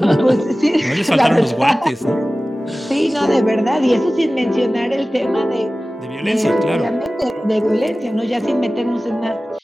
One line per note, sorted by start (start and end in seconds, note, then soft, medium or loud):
0.02 1.14 G3 loud
0.02 1.15 A#3 medium
0.02 1.15 D4 medium
0.07 1.16 F4 medium
0.07 0.86 A4 loud
1.09 1.24 A4 medium
1.09 1.24 D5 medium
1.25 1.48 A#4 medium
1.25 1.48 E5 medium
1.49 1.87 A4 medium
1.49 1.87 D5 medium
2.01 3.13 C3 medium
2.01 3.14 G3 medium
2.01 3.15 A#3 medium
2.05 3.15 D4 medium
2.05 3.16 E4 medium
2.05 3.17 A4 medium
3.20 3.79 G3 loud
3.20 3.80 C4 loud
3.20 3.81 E4 medium
3.26 3.82 F4 loud
3.26 3.83 A4 loud
3.86 4.38 G3 medium
3.86 4.39 C4 medium
3.86 4.40 E4 medium
3.91 4.40 F4 medium
3.91 4.41 A4 medium
4.42 5.17 G3 medium
4.42 5.18 C4 medium
4.42 5.19 E4 medium
4.47 5.20 F4 medium
4.47 4.55 G4 medium
4.55 5.24 A4 medium
5.21 6.34 G3 medium
5.21 6.34 C4 medium
5.21 6.35 E4 medium
5.27 6.36 F4 medium
5.27 5.34 G4 medium
5.35 6.40 A4 loud
6.42 7.54 G#3 medium
6.42 7.54 D4 loud
6.42 7.55 E4 loud
6.47 7.56 F4 loud
6.47 7.57 B4 loud
7.61 8.36 G#3 medium
7.61 8.37 D4 medium
7.61 8.38 E4 medium
7.66 8.39 F4 medium
7.66 8.40 B4 medium
8.41 9.53 G#3 medium
8.41 9.54 D4 medium
8.41 9.55 E4 medium
8.46 9.56 F4 medium
8.46 8.86 D5 medium
8.85 9.08 F5 soft
8.85 9.08 B5 medium
9.10 9.24 D5 medium
9.10 9.24 G#5 medium
9.25 9.48 B4 medium
9.25 9.48 E5 medium
9.49 9.59 G#4 medium
9.49 9.59 D5 medium